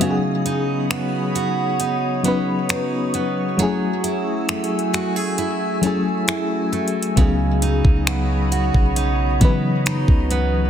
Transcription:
Already playing: steel-string acoustic guitar G#4, fm electric piano C#5 F#5, ambient pad D#6
0.00 steel-string acoustic guitar C#3, fm electric piano F#3 B3 C#4 D#4, ambient pad F#4 C#5 B5, closed hi-hat
0.04 fm electric piano F#4
0.11 fm electric piano G#4
0.46 steel-string acoustic guitar D#4, closed hi-hat
0.90 steel-string acoustic guitar B3, finger snap, closed hi-hat
1.35 steel-string acoustic guitar F#4, closed hi-hat
1.80 steel-string acoustic guitar D#4, ambient pad C#6, closed hi-hat
2.23 fm electric piano F#3 B3 C#4 D#4, steel-string acoustic guitar B3, closed hi-hat
2.28 fm electric piano B4
2.69 steel-string acoustic guitar D#4, finger snap, closed hi-hat
3.14 steel-string acoustic guitar B3, closed hi-hat
3.57 fm electric piano F#3 A3 C#4 E4, steel-string acoustic guitar F#3, ambient pad A3 G#5 E6, closed hi-hat
3.62 fm electric piano G#4
4.04 steel-string acoustic guitar E4, closed hi-hat
4.49 steel-string acoustic guitar A3, finger snap, closed hi-hat
4.64 closed hi-hat
4.79 closed hi-hat
4.93 steel-string acoustic guitar F#4, finger snap, closed hi-hat
5.16 steel-string acoustic guitar G#4
5.38 steel-string acoustic guitar E4, closed hi-hat
5.81 fm electric piano F#3 A3 C#4 E4, steel-string acoustic guitar A3, closed hi-hat
5.87 fm electric piano G#4
6.28 steel-string acoustic guitar E4, finger snap, closed hi-hat
6.72 steel-string acoustic guitar A3, closed hi-hat
6.88 closed hi-hat
7.03 closed hi-hat
7.16 808-style bass C#2, steel-string acoustic guitar C#3, fm electric piano F#3 B3 C#4 D#4, ambient pad F#4 C#5 B5 D#6, kick, closed hi-hat
7.21 fm electric piano G#4
7.62 steel-string acoustic guitar D#4, closed hi-hat
7.85 808-style bass C#2, kick
8.07 steel-string acoustic guitar B3, finger snap, closed hi-hat
8.52 steel-string acoustic guitar F#4, closed hi-hat
8.74 808-style bass B1, kick
8.96 steel-string acoustic guitar D#4, closed hi-hat
9.40 808-style bass C#3, fm electric piano E3 B3 C#4 D#4, steel-string acoustic guitar B3, kick, closed hi-hat
9.45 fm electric piano F#3 B4
9.86 steel-string acoustic guitar D#4, finger snap, closed hi-hat
10.08 808-style bass C#2, kick
10.31 steel-string acoustic guitar B3, closed hi-hat

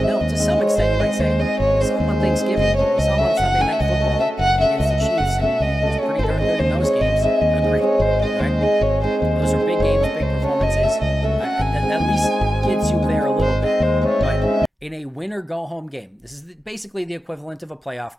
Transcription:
0.00 hammered dulcimer G#3 C4 D#4 G#4, violin E5
0.21 fingered electric bass D#2, violin D#5
0.39 hammered dulcimer G#3 C4 D#4 G#4
0.58 hammered dulcimer G#3 C4 D#4 G#4, violin C#5
0.78 fingered electric bass G#1, violin C5
0.98 hammered dulcimer G#3 C4 D#4 G#4, violin D#5
1.19 fingered electric bass D#2, violin C5
1.39 hammered dulcimer G#3 C4 D#4 G#4, violin D#5
1.60 fingered electric bass G#1, violin C#5
1.81 hammered dulcimer G#3 C4 D#4 G#4, violin C5
1.99 fingered electric bass D#2, violin C5
2.20 hammered dulcimer G#3 C4 D#4 G#4
2.39 hammered dulcimer G#3 C4 D#4 G#4
2.57 fingered electric bass F#1, violin D#5
2.76 hammered dulcimer A3 C#4 F#4, violin C#5
2.81 hammered dulcimer A4
2.98 fingered electric bass C#2, violin D#5
3.18 hammered dulcimer A3 C#4 F#4 A4, violin E5
3.37 fingered electric bass F#1, violin F#5
3.60 hammered dulcimer A3 C#4 F#4 A4, violin G#5
3.72 violin E5
3.80 fingered electric bass C#2, violin D#5
4.01 hammered dulcimer A3 C#4 F#4 A4
4.18 hammered dulcimer A3 C#4 F#4 A4, violin E5
4.39 fingered electric bass F#1, violin F#5
4.59 hammered dulcimer A3 C#4 F#4 A4, violin E5
4.80 fingered electric bass C#2, violin D#5
4.85 violin E5
4.90 violin D#5
5.00 hammered dulcimer A3 C#4 F#4 A4, violin E5
5.18 fingered electric bass F#1, violin F#5
5.42 hammered dulcimer A3 C#4 F#4 A4, violin E5
5.60 fingered electric bass C#2, violin D#5
5.82 hammered dulcimer A3 C#4 F#4 A4
6.00 hammered dulcimer A3 C#4 F#4 A4, violin C#5
6.18 fingered electric bass G#1, violin C5
6.23 violin A4
6.30 violin C5
6.40 hammered dulcimer G#3 C4 D#4 G#4, violin D#5
6.59 fingered electric bass D#2, violin C5
6.81 hammered dulcimer G#3 C4 D#4 G#4, violin C#5
7.01 fingered electric bass G#1, violin D#5
7.22 hammered dulcimer G#3 C4 D#4 G#4, violin E5
7.41 fingered electric bass D#2, violin D#5
7.62 hammered dulcimer G#3 C4 D#4 G#4
7.81 hammered dulcimer G#3 C4 D#4 G#4, violin C#5
8.00 fingered electric bass G#1, violin C5
8.21 hammered dulcimer G#3 C4 D#4 G#4, violin D#5
8.40 fingered electric bass D#2, violin C5
8.61 hammered dulcimer G#3 C4 D#4 G#4, violin D#5
8.81 fingered electric bass G#1, violin C#5
9.02 hammered dulcimer G#3 C4 D#4 G#4, violin C5
9.22 fingered electric bass D#2, violin C5
9.42 hammered dulcimer G#3 C4 D#4 G#4
9.60 hammered dulcimer G#3 C4 D#4 G#4
9.80 fingered electric bass F#1, violin C#5
10.00 hammered dulcimer A3 C#4 F#4 A4, violin D#5
10.21 fingered electric bass C#2, violin C5
10.42 hammered dulcimer A3 C#4 F#4 A4, violin C#5
10.61 fingered electric bass F#1, violin D#5
10.83 hammered dulcimer A3 C#4 F#4 A4, violin E5
11.02 fingered electric bass C#2, violin D#5
11.22 hammered dulcimer A3 C#4 F#4 A4, violin E5
11.42 hammered dulcimer A3 C#4 F#4 A4, violin F#5
11.59 fingered electric bass G#1, violin G#5
11.82 hammered dulcimer G#3 C4 D#4 G#4
12.00 fingered electric bass D#2
12.22 hammered dulcimer G#3 C4 D#4 G#4
12.41 fingered electric bass G#1
12.63 hammered dulcimer G#3 C4 D#4 G#4
12.82 fingered electric bass D#2
13.02 hammered dulcimer G#3 C4 D#4 G#4
13.21 hammered dulcimer G#3 C4 D#4 G#4
13.39 fingered electric bass G#1, clarinet G#3, violin C5
13.62 hammered dulcimer G#3 C4 D#4 G#4, clarinet C4, violin D#5
13.80 fingered electric bass D#2, clarinet G#3, violin C5
14.01 hammered dulcimer G#3 C4 D#4 G#4, clarinet A3, violin C#5
14.21 fingered electric bass G#1, clarinet C4, violin D#5
14.42 hammered dulcimer G#3 C4 D#4 G#4, clarinet C#4, violin E5
14.62 fingered electric bass D#2

